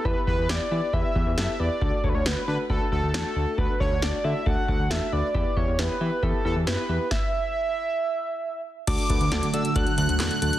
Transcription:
<<
  \new Staff \with { instrumentName = "Analog synth lead" } { \time 4/4 \key d \major \tempo 4 = 136 b'8 b'8 d''4 e''4 e''8 d''8~ | d''8 cis''32 b'32 cis''16 b'8 b'8 a'8 a'8 a'4 | b'8 cis''8 d''8 e''8 fis''4 e''8 d''8~ | d''8 cis''8 b'4 a'8 a'8 b'4 |
e''2.~ e''8 r8 | d'''4. e'''8 fis'''8 fis'''8 fis'''8 fis'''8 | }
  \new Staff \with { instrumentName = "Synth keys" } { \time 4/4 \key d \major <b e' g' b'>8 <b e' g' b'>8 <b e' g' b'>8 <b e' g' b'>8 <b e' g' b'>8 <b e' g' b'>8 <b e' g' a'>8 <b e' g' b'>8 | <a d' fis' a'>8 <a d' fis' a'>8 <a d' fis' b'>8 <a d' fis' a'>8 <a d' fis' b'>8 <a d' fis' a'>8 <a d' fis' a'>8 <a d' fis' a'>8 | <a d' fis' a'>8 <a d' fis' a'>8 <a d' fis' a'>8 <a d' fis' a'>8 <a d' fis' a'>8 <a d' fis' a'>8 <a d' fis' a'>8 <a d' fis' b'>8 | <b e' g' b'>8 <b e' g' cis''>8 <b e' g' b'>8 <b e' g' b'>8 <b e' g' b'>8 <b e' g' b'>8 <b e' g' b'>8 <b e' g' b'>8 |
r1 | <a d' fis' a'>8 <a d' fis' b'>8 <a d' fis' a'>8 <a d' fis' a'>8 <a d' fis' a'>8 <a d' fis' a'>8 <a d' fis' a'>8 <a d' fis' a'>8 | }
  \new Staff \with { instrumentName = "String machine" } { \time 4/4 \key d \major r1 | r1 | r1 | r1 |
r1 | <d a fis'>1 | }
  \new Staff \with { instrumentName = "Analog synth bass" } { \clef bass \time 4/4 \key d \major e,16 r16 e,16 e,16 e,16 r16 e16 r16 e,16 r16 e,16 e,16 fis,16 r16 e,16 r16 | d,16 r16 d,16 d,16 d,16 r16 d16 r16 d,16 r16 d,16 d,16 e,16 r16 d,16 r16 | d,16 r16 d,16 d,16 d,16 r16 d16 r16 d,16 r16 d,16 d,16 e,16 r16 d,16 r16 | e,16 r16 e,16 e,16 e,16 r16 e16 r16 e,16 r16 e,16 e,16 fis,16 r16 e,16 r16 |
r1 | d,16 r16 d,16 d,16 d,16 r16 d16 r16 d,16 r16 d,16 d,16 e,16 r16 d,16 r16 | }
  \new DrumStaff \with { instrumentName = "Drums" } \drummode { \time 4/4 bd8 bd8 sn4 bd8 bd8 sn4 | bd8 bd8 sn4 bd4 sn4 | bd8 bd8 sn4 bd8 bd8 sn4 | bd8 bd8 sn4 bd4 sn4 |
<bd sn>4 r4 r4 r4 | <cymc hh bd>16 hh16 <hh bd>16 hh16 <hh sn>16 hh16 hh16 hh16 <hh bd>16 hh16 hh16 hh16 <hc hh sn>16 hh16 hh16 hh16 | }
>>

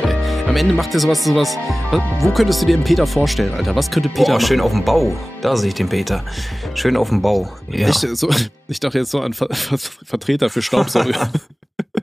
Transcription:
<<
  \new Staff \with { instrumentName = "Grand piano" } { \time 4/4 \key c \lydian \tempo 4 = 109 << { r2 r8 <ees'' a''>16 <f'' bes''>16 <g'' c'''>16 <a'' d'''>16 <f'' bes''>16 <d'' g''>16~ | <d'' g''>16 r2. r8. | r1 | r1 |
r2 r8 bes''8 <ees'' f'' bes''>16 <a'' d'''>16 <g'' c'''>16 <f'' bes''>16 | } \\ { <bes ees' g' d'' ees''>2.~ <bes ees' g' d'' ees''>8 r8 | <a c' e' g' b'>1 | <a c' e' g' b' c''>1 | <bes d' ees' g' c''>1 |
<bes ees' g' d'' ees''>1 | } >> }
  \new Staff \with { instrumentName = "String section" } { \time 4/4 \key c \lydian << { <c' ees' g'>1~ | <c' ees' g'>1~ | <c' ees' g'>1 | g'1~ |
g'1 | } \\ { <ees bes>1 | <e g a>1~ | <e g a>1 | <ees bes c'>1~ |
<ees bes c'>1 | } >> }
  \new Staff \with { instrumentName = "Log drum bass" } { \clef bass \time 4/4 \key c \lydian c,8. c,8. r4. bes,,8 c,16 c,16 | a,,8. c,8 g,,8 a,,8. c,8 r4 | a,,8. a,,8. r4. g,,8 a,,16 a,,16 | c,8. d,8 bes,,8 c,8. d,8 r4 |
c,8. c,8. r8. bes,,16 c,16 r16 c,16 bes,,16 r16 c,16 | }
>>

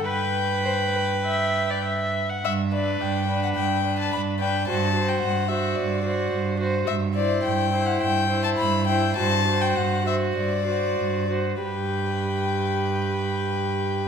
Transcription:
<<
  \new Staff \with { instrumentName = "Violin" } { \time 4/4 \key g \major \tempo 4 = 102 g''2. r4 | e''8 d''8 g''8. fis''16 g''8. a''16 b''8 g''8 | a''8. g''16 fis''8 e''8 d''4. r8 | e''8 d''8 g''8. fis''16 g''8. a''16 b''8 g''8 |
a''8. g''16 fis''8 e''8 d''4. r8 | g''1 | }
  \new Staff \with { instrumentName = "Violin" } { \time 4/4 \key g \major b'4 c''8 b'8 e''8. d''16 e''8. fis''16 | r8 b'4 b'4 b'4 b'8 | c''8 c''4 c''4 c''4 c''8 | r8 c''4 c''4 c''4 c''8 |
c''8 c''4 c''4 c''4 c''8 | b'1 | }
  \new Staff \with { instrumentName = "Viola" } { \time 4/4 \key g \major b'2.~ b'8 r8 | r8 d'4 d'4 d'4 d'8 | fis'8 fis'4 fis'4 fis'4 fis'8 | r8 e'4 e'4 e'4 e'8 |
fis'8 fis'4 fis'4 fis'4 fis'8 | g'1 | }
  \new Staff \with { instrumentName = "Cello" } { \clef bass \time 4/4 \key g \major g,2.~ g,8 r8 | g,4 g,4 g,4 g,4 | g,4 g,4 g,4 g,4 | g,4 g,4 g,4 g,4 |
g,4 g,4 g,4 g,4 | g,1 | }
>>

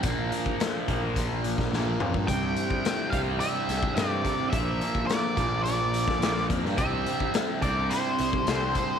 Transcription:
<<
  \new Staff \with { instrumentName = "Lead electric guitar" } { \time 4/4 \key c \mixolydian \tempo 4 = 106 r1 | g''4. f''8 e''4 d''4 | e''4 d''4 d''4. r8 | e''4 r8 d''8 c''2 | }
  \new Staff \with { instrumentName = "Transistor combo organ" } { \time 4/4 \key c \mixolydian << { <bes f'>1 | <c' e'>1 | <bes f'>1 | <c' e'>1 | } \\ { d'1~ | d'1~ | d'1~ | d'1 | } >> }
  \new Staff \with { instrumentName = "Distorted electric guitar" } { \clef bass \time 4/4 \key c \mixolydian <bes, f bes>4. <bes, f bes>4. <bes, f bes>4 | <c g c'>4. <c g c'>4. <c g c'>4 | <bes, f bes>4. <bes, f bes>4. <bes, f bes>4 | <c g c'>4. <c g c'>4. <c g c'>4 | }
  \new Staff \with { instrumentName = "Picked electric bass" } { \clef bass \time 4/4 \key c \mixolydian bes,,8 r4 bes,,4~ bes,,16 bes,,8. f,16 g,16 | c,8 r4 c,8 r8 c,16 r16 g,8 r8 | bes,,8 r4 bes,,4~ bes,,16 bes,,8. f,16 g,16 | c,8 r4 c,8 r8 c,16 r16 c,8 r8 | }
  \new DrumStaff \with { instrumentName = "Drums" } \drummode { \time 4/4 <hh bd>8 hh16 bd16 <hh sn>8 <hh bd>8 <hh bd>8 hh16 <bd sn>16 sn8 toml16 bd16 | <hh bd>8 hh16 bd16 <hh sn>8 <hh bd>8 hh8 <hh sn>16 bd16 <hh sn>8 <hh bd>8 | <hh bd>8 hh16 bd16 <hh sn>8 <hh bd>8 hh8 hh16 <bd sn>16 <hh sn>16 sn16 <hh bd>16 sn16 | <hh bd>8 hh16 bd16 <hh sn>8 <hh bd>8 hh8 hh16 bd16 <hh sn>8 <hh bd>8 | }
>>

